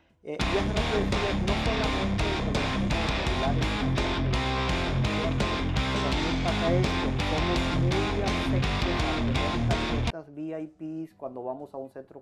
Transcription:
0.40 fingered electric bass C1, distorted electric guitar C2 G2 C3, kick, open hi-hat
0.57 fingered electric bass C1, distorted electric guitar C2 G2
0.76 fingered electric bass D#1, distorted electric guitar D#2 A#2 D#3, kick, open hi-hat
0.94 fingered electric bass C1, distorted electric guitar C2 G2
1.12 fingered electric bass C1, distorted electric guitar C2 G2 C3, kick, snare, open hi-hat
1.30 fingered electric bass C1, distorted electric guitar C2 G2
1.48 fingered electric bass D1, distorted electric guitar D2 A2 D3, kick, open hi-hat
1.65 fingered electric bass C1, distorted electric guitar C2 G2 C3, kick
1.83 fingered electric bass C1, distorted electric guitar C2 G2 C3, kick, open hi-hat
2.02 fingered electric bass C1, distorted electric guitar C2 G2
2.19 fingered electric bass D#1, distorted electric guitar D#2 A#2 D#3, kick, open hi-hat
2.38 fingered electric bass C1, distorted electric guitar C2 G2
2.55 fingered electric bass C1, distorted electric guitar C2 G2 C3, kick, snare, open hi-hat
2.73 fingered electric bass C1, distorted electric guitar C2 G2
2.90 fingered electric bass D1, distorted electric guitar D2 A2 D3, kick, open hi-hat
3.07 fingered electric bass C1, distorted electric guitar C2 G2 C3, kick
3.24 fingered electric bass F1, distorted electric guitar F2 C3 F3, kick, open hi-hat
3.43 fingered electric bass F1, distorted electric guitar F2 C3
3.61 fingered electric bass G#1, distorted electric guitar G#2 D#3 G#3, kick, open hi-hat
3.79 fingered electric bass F1, distorted electric guitar F2 C3
3.97 fingered electric bass F1, distorted electric guitar F2 C3 F3, kick, snare, open hi-hat
4.14 fingered electric bass F1, distorted electric guitar F2 C3
4.33 fingered electric bass C2, distorted electric guitar C3 G3 C4, kick, open hi-hat
4.68 fingered electric bass F1, distorted electric guitar F2 C3 F3, kick, open hi-hat
4.86 fingered electric bass F1, distorted electric guitar F2 C3
5.04 fingered electric bass G#1, distorted electric guitar G#2 D#3 G#3, kick, open hi-hat
5.23 fingered electric bass F1, distorted electric guitar F2 C3
5.40 fingered electric bass F1, distorted electric guitar F2 C3 F3, kick, snare, open hi-hat
5.59 fingered electric bass F1, distorted electric guitar F2 C3
5.76 fingered electric bass C2, distorted electric guitar C3 G3 C4, kick, open hi-hat
5.95 snare
6.11 fingered electric bass F1, distorted electric guitar F2 C3 F3, kick, splash, crash
6.30 fingered electric bass F1, distorted electric guitar F2 C3
6.48 fingered electric bass G#1, distorted electric guitar G#2 D#3 G#3, kick, open hi-hat
6.66 fingered electric bass F1, distorted electric guitar F2 C3
6.84 fingered electric bass F1, distorted electric guitar F2 C3 F3, kick, snare, open hi-hat
7.02 fingered electric bass F1, distorted electric guitar F2 C3
7.18 fingered electric bass G1, distorted electric guitar G2 D3 G3, kick, open hi-hat
7.37 fingered electric bass F1, distorted electric guitar F2 C3 F3, kick
7.54 fingered electric bass F1, distorted electric guitar F2 C3 F3, kick, open hi-hat
7.72 fingered electric bass F1, distorted electric guitar F2 C3
7.91 fingered electric bass G#1, distorted electric guitar G#2 D#3 G#3, kick, open hi-hat
8.08 fingered electric bass F1, distorted electric guitar F2 C3
8.26 fingered electric bass F1, distorted electric guitar F2 C3 F3, kick, snare, open hi-hat
8.45 fingered electric bass F1, distorted electric guitar F2 C3
8.62 fingered electric bass G1, distorted electric guitar G2 D3 G3, kick, open hi-hat
8.81 fingered electric bass F1, distorted electric guitar F2 C3 F3, kick
8.98 fingered electric bass D#1, distorted electric guitar D#2 A#2 D#3, kick, open hi-hat
9.17 fingered electric bass D#1, distorted electric guitar D#2 A#2
9.35 fingered electric bass F1, distorted electric guitar F2 C3 F3, kick, open hi-hat
9.53 fingered electric bass D#1, distorted electric guitar D#2 A#2
9.71 fingered electric bass D#1, distorted electric guitar D#2 A#2 D#3, kick, snare, open hi-hat
9.89 fingered electric bass D#1, distorted electric guitar D#2 A#2
10.07 fingered electric bass A#1, distorted electric guitar A#2 F3 A#3, kick

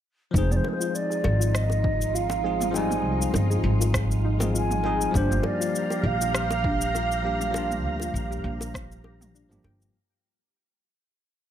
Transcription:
0.31 upright bass F1, tine electric piano F3 G#3 C4, string machine D#4 F4, synth arpeggio sound D#4, flute C5, kick
0.36 tine electric piano D#4 G#4, shaker
0.51 flute D5, mid tom, shaker
0.56 flute C5
0.64 high bongo
0.69 flute G#4
0.73 flute C5
0.80 synth arpeggio sound F4, shaker
0.95 flute D5, shaker
1.10 synth arpeggio sound G#4, shaker
1.24 upright bass G#1, high bongo
1.40 synth arpeggio sound F4, shaker
1.55 flute D#5, cross-stick, shaker
1.70 high bongo, shaker
1.84 synth arpeggio sound D#4, kick
2.02 shaker
2.14 synth arpeggio sound F4, flute F5, shaker
2.30 high bongo, shaker
2.43 tine electric piano F3 G#3 C4 D#4 G#4, synth arpeggio sound G#4
2.60 mid tom, shaker
2.71 tine electric piano F3 G#3 C4, synth arpeggio sound D#4, flute G#5, high bongo
2.76 tine electric piano G3 D#4, shaker
2.91 mid tom, shaker
3.04 upright bass C2
3.21 synth arpeggio sound F4, shaker
3.34 upright bass G1, high bongo, shaker
3.50 synth arpeggio sound G#4, shaker
3.64 upright bass G#1
3.80 synth arpeggio sound F4, high bongo, shaker
3.94 kick, cross-stick, shaker
4.11 shaker
4.25 synth arpeggio sound D#4
4.39 tine electric piano F3 G#3 C4 D#4 G#4, mid tom, high bongo, shaker
4.55 synth arpeggio sound F4, flute G#5, shaker
4.71 mid tom, shaker
4.83 tine electric piano F3 G#3 C4 D#4 G#4, synth arpeggio sound G#4, high bongo
5.01 shaker
5.11 upright bass G1, tine electric piano F3 G3 A#3, synth arpeggio sound D4, string machine G4 F5, kick
5.15 tine electric piano D4 G4, flute C5, string machine A#5, shaker
5.31 mid tom, shaker
5.43 flute D5, high bongo
5.60 synth arpeggio sound F4, shaker
5.75 shaker
5.90 synth arpeggio sound G4, high bongo, shaker
6.03 upright bass A#1, flute F5
6.21 synth arpeggio sound F4, shaker
6.35 flute F5, cross-stick, shaker
6.51 high bongo, shaker
6.64 synth arpeggio sound D4, kick
6.81 shaker
6.95 synth arpeggio sound F4, high bongo, shaker
7.12 shaker
7.22 tine electric piano F3 G3 A#3 D4 G4, synth arpeggio sound G4
7.40 mid tom, shaker
7.51 tine electric piano F3 G3 A#3, synth arpeggio sound D4, high bongo
7.56 tine electric piano D4 F4, shaker
7.71 mid tom, shaker
7.84 upright bass D2
8.00 synth arpeggio sound F4, high bongo, shaker
8.14 upright bass A#1, shaker
8.31 synth arpeggio sound G4, shaker
8.44 upright bass A#1
8.60 synth arpeggio sound F4, high bongo, shaker
8.74 kick, cross-stick, shaker
8.92 shaker
9.04 synth arpeggio sound G4, high bongo
9.21 mid tom, shaker
9.35 synth arpeggio sound D4, shaker
9.49 upright bass G1, tine electric piano F3 G3 A#3 D4 G4, mid tom, shaker
9.64 upright bass G1, synth arpeggio sound G5, high bongo
9.82 shaker

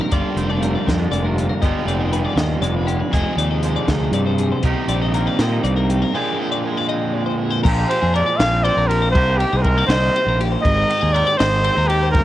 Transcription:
Already playing: clean electric guitar D#3 D#4 G4, overdriven electric guitar G3 C4 D#4 G4
0.01 clean electric guitar A#4
0.11 fingered electric bass G1, overdriven electric guitar G2 D3 G3 A#3 D4 G4, clean electric guitar G2 F4 D5, kick, closed hi-hat
0.36 fingered electric bass F1, clean electric guitar C4 C5, closed hi-hat
0.50 clean electric guitar D4 D5
0.61 clean electric guitar G3 A#3 A#4, closed hi-hat
0.75 clean electric guitar D5
0.86 fingered electric bass F2, clean electric guitar C4 D#5, kick, snare, closed hi-hat
0.99 clean electric guitar D4
1.11 fingered electric bass F1, clean electric guitar D3 G#3 D5, closed hi-hat
1.24 clean electric guitar A#3 A#4
1.37 clean electric guitar G4, closed hi-hat
1.49 clean electric guitar A#4
1.61 fingered electric bass G1, overdriven electric guitar G2 D3 F3 B3 D4 G4, clean electric guitar G2 G3 G#3 D#4 D#5, kick, closed hi-hat
1.65 clean electric guitar F4
1.85 fingered electric bass F1, clean electric guitar C4 D5, closed hi-hat
2.01 clean electric guitar D#5
2.11 clean electric guitar G3 G#3 B4, closed hi-hat
2.25 clean electric guitar D5
2.36 fingered electric bass D#2, clean electric guitar D#5, snare, closed hi-hat
2.61 fingered electric bass F1, clean electric guitar D3 G#3 D5, closed hi-hat
2.75 clean electric guitar B4
2.87 clean electric guitar G4, closed hi-hat
2.99 clean electric guitar B4
3.11 fingered electric bass F1, overdriven electric guitar F2 C3 F3 G#3 C4, clean electric guitar F2 G#4 D#5, kick, closed hi-hat
3.15 overdriven electric guitar G#4
3.37 fingered electric bass D#2, clean electric guitar D#4 D5, closed hi-hat
3.51 clean electric guitar D#5
3.63 clean electric guitar F3 G#3 C5, closed hi-hat
3.76 clean electric guitar D5
3.88 fingered electric bass D2, clean electric guitar D#4 D#5, kick, snare, closed hi-hat
4.11 fingered electric bass G2, clean electric guitar C3 D5, closed hi-hat
4.26 clean electric guitar C5
4.38 clean electric guitar G#4, closed hi-hat
4.52 clean electric guitar C5
4.62 fingered electric bass C2, overdriven electric guitar C3 G3 C4 D#4 G4, clean electric guitar C3 D#3 A#3 D#4 D#5, kick, closed hi-hat
4.67 clean electric guitar G4
4.88 fingered electric bass A#1, clean electric guitar C4 D5, closed hi-hat
5.01 clean electric guitar D#4 D#5
5.14 clean electric guitar D#3 A#3 A#4, closed hi-hat
5.27 clean electric guitar D5
5.39 fingered electric bass A#2, clean electric guitar C4 D#5, snare, closed hi-hat
5.52 clean electric guitar D#4
5.64 fingered electric bass C2, clean electric guitar G2 A#3 D5, closed hi-hat
5.76 clean electric guitar A#4
5.90 clean electric guitar G4, closed hi-hat
6.02 clean electric guitar A#4
6.13 overdriven electric guitar A#2 D3 F3 A#3 D4 G#4, clean electric guitar A#2 F3 G#3 C4 D5
6.17 clean electric guitar G#4
6.38 clean electric guitar C4 C5
6.52 clean electric guitar D5
6.65 clean electric guitar F3 G#3 A#4
6.77 clean electric guitar D5
6.89 clean electric guitar C4 D#5
7.13 clean electric guitar F2 G#3 D5
7.26 clean electric guitar C5
7.38 clean electric guitar G#4
7.51 clean electric guitar C5
7.64 fingered electric bass A#1, clean electric guitar A#2 F3 G#3 A#4, kick, crash
7.68 clean electric guitar C4 G4
7.89 clean electric guitar F3 G4, trumpet C5, ride
8.02 fingered electric bass F2, clean electric guitar G#4
8.14 clean electric guitar G#3 A#4, trumpet D5, ride
8.26 clean electric guitar D5
8.37 fingered electric bass A#1, clean electric guitar F2 F5, trumpet F5, snare, ride
8.63 clean electric guitar C4 C5, trumpet D5, ride
8.77 fingered electric bass A#1, clean electric guitar A#4
8.88 clean electric guitar F3 G4, trumpet A#4, ride
9.02 clean electric guitar C5
9.11 fingered electric bass C2, clean electric guitar C3 D#3, trumpet C5
9.15 clean electric guitar A#3 D4 G4 A#4, kick, ride
9.38 clean electric guitar D#3 G4, trumpet G4, ride
9.53 fingered electric bass C2, clean electric guitar G#4
9.57 trumpet C5
9.62 clean electric guitar G#3 A#4, trumpet A#4, kick, ride
9.77 clean electric guitar A#3 D5
9.87 fingered electric bass C2, clean electric guitar D3, trumpet C5, snare, ride
9.91 clean electric guitar D#5
10.13 clean electric guitar C3 C5, ride
10.26 fingered electric bass A#1, clean electric guitar A#4
10.39 clean electric guitar A#2 G4, ride
10.52 clean electric guitar C5
10.62 fingered electric bass G#1, clean electric guitar G#2 A#4, trumpet D#5, kick, ride
10.89 clean electric guitar D#3 G4, ride
11.01 fingered electric bass D#2, clean electric guitar G#4
11.12 clean electric guitar C4 A#4, trumpet D5, ride
11.27 clean electric guitar D5
11.37 fingered electric bass G#1, clean electric guitar G#2 D#5, trumpet C5, snare, ride
11.64 clean electric guitar C4 C5, ride
11.76 fingered electric bass D#2, clean electric guitar D#4 A#4
11.87 clean electric guitar D#3 G4, trumpet G4, ride
12.03 clean electric guitar C5
12.11 fingered electric bass G1, clean electric guitar G#2 A#4, trumpet A#4, kick, ride

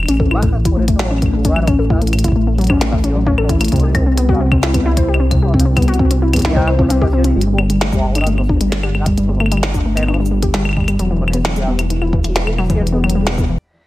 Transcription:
0.03 claves
0.06 detuned saw bass A1, synth pluck C#4, closed hi-hat, claves
0.11 claves
0.14 claves
0.17 synth pluck A4, kick, claves
0.31 synth pluck E4, claves
0.43 synth pluck A3, kick, closed hi-hat
0.54 synth pluck A2
0.65 synth pluck E4, kick, closed hi-hat
0.77 synth pluck A3
0.88 synth pluck A3, kick, closed hi-hat
0.99 synth pluck F#3, snare
1.11 synth pluck C#4, claves
1.18 synth pluck A3, kick, closed hi-hat, claves
1.26 claves
1.33 synth pluck A3
1.45 synth pluck C#4, kick, closed hi-hat
1.56 synth pluck F#3, claves
1.68 synth pluck C#4, kick, closed hi-hat, claves
1.79 synth pluck A4
1.90 synth pluck E4, kick
2.02 synth pluck A3, closed hi-hat
2.07 closed hi-hat
2.13 synth pluck A2, closed hi-hat, claves
2.19 closed hi-hat
2.24 synth pluck E4, kick, closed hi-hat
2.28 kick
2.32 synth pluck A3, kick
2.47 synth pluck A3
2.58 synth pluck F#3, closed hi-hat
2.61 closed hi-hat
2.64 closed hi-hat
2.67 synth pluck C#4, kick, closed hi-hat, claves
2.81 synth pluck A3, snare, closed hi-hat
2.92 synth pluck A3, kick
3.04 synth pluck C#4, closed hi-hat
3.15 synth pluck F#3
3.27 synth pluck C#4, kick
3.38 synth pluck A4, claves
3.49 synth pluck E4, kick, closed hi-hat
3.61 synth pluck A3, closed hi-hat, claves
3.65 closed hi-hat
3.68 detuned saw bass C2, synth pluck C3, kick, closed hi-hat
3.72 closed hi-hat
3.76 closed hi-hat
3.80 synth pluck G4, closed hi-hat
3.95 synth pluck C4, kick, closed hi-hat, claves
4.06 synth pluck C4
4.17 synth pluck B3, closed hi-hat
4.29 synth pluck F#4, kick
4.40 synth pluck C4
4.52 synth pluck C4, kick, claves
4.63 synth pluck E4, snare
4.74 synth pluck B3, kick, closed hi-hat, claves
4.86 synth pluck E4
4.97 synth pluck C5, kick, closed hi-hat
5.08 synth pluck G4
5.14 claves
5.20 synth pluck C4
5.31 synth pluck C3, kick, closed hi-hat, claves
5.42 synth pluck G4
5.54 synth pluck C4, kick
5.60 closed hi-hat
5.65 synth pluck C4
5.77 synth pluck B3, kick, closed hi-hat, claves
5.82 closed hi-hat
5.88 synth pluck F#4, closed hi-hat
5.94 closed hi-hat
5.99 synth pluck C4, kick
6.11 synth pluck C4, closed hi-hat
6.22 synth pluck E4
6.33 synth pluck B3, kick, closed hi-hat, claves
6.36 kick, closed hi-hat
6.39 kick, closed hi-hat
6.42 synth pluck E4, kick, snare, closed hi-hat
6.49 kick
6.52 synth pluck C5, kick
6.56 kick
6.68 synth pluck C5, claves
6.79 synth pluck C4, kick
6.90 synth pluck C4, closed hi-hat
7.02 synth pluck G4, kick
7.13 synth pluck C4
7.24 synth pluck C4, closed hi-hat
7.36 detuned saw bass G1, synth pluck G3
7.41 closed hi-hat
7.47 synth pluck G3
7.58 synth pluck G3, claves
7.70 synth pluck G3, closed hi-hat
7.81 synth pluck A3, snare, closed hi-hat
7.93 synth pluck G3, kick, shaker
8.04 synth pluck G3
8.15 synth pluck D4, closed hi-hat, claves
8.18 claves
8.21 claves
8.24 synth pluck A3, closed hi-hat, claves
8.38 synth pluck B3, claves
8.49 synth pluck D4, kick
8.61 synth pluck G3, closed hi-hat, shaker
8.72 synth pluck G3, snare, closed hi-hat
8.83 synth pluck G4, claves
8.95 synth pluck G3, claves
9.06 synth pluck G3, kick, closed hi-hat
9.18 synth pluck G3, closed hi-hat
9.29 synth pluck G3
9.40 synth pluck A3, claves
9.46 claves
9.52 synth pluck G3, closed hi-hat, claves
9.57 claves
9.63 snare, closed hi-hat
9.74 synth pluck D4, kick, shaker
9.86 synth pluck A3
9.97 synth pluck B3, closed hi-hat, claves
10.03 claves
10.08 synth pluck D4, claves
10.14 claves
10.20 synth pluck G3
10.25 shaker
10.31 synth pluck G3
10.43 synth pluck G4, kick, closed hi-hat
10.54 synth pluck G3, snare, closed hi-hat
10.65 synth pluck G3, claves
10.69 claves
10.73 claves
10.77 synth pluck G3, kick, claves
10.80 claves
10.84 closed hi-hat, claves
10.88 synth pluck G3, claves
10.99 detuned saw bass E1, synth pluck F#3, closed hi-hat
11.11 synth pluck E3
11.22 synth pluck E3
11.28 claves
11.33 synth pluck B3, closed hi-hat
11.45 synth pluck F#3, snare, closed hi-hat
11.56 synth pluck G3, shaker
11.68 synth pluck B3
11.79 synth pluck E3, closed hi-hat, claves
11.90 synth pluck E3, closed hi-hat
12.02 synth pluck E4, claves
12.13 synth pluck E3, kick
12.24 synth pluck E3, closed hi-hat, shaker
12.36 synth pluck E3, snare, closed hi-hat
12.47 synth pluck E3, claves
12.58 synth pluck F#3, claves
12.70 synth pluck E3, kick, closed hi-hat
12.81 synth pluck E3
12.87 closed hi-hat
12.93 synth pluck B3
13.04 synth pluck F#3, claves
13.10 closed hi-hat
13.15 synth pluck G3
13.27 synth pluck B3, snare, closed hi-hat
13.38 synth pluck E3, kick, shaker
13.49 synth pluck E3

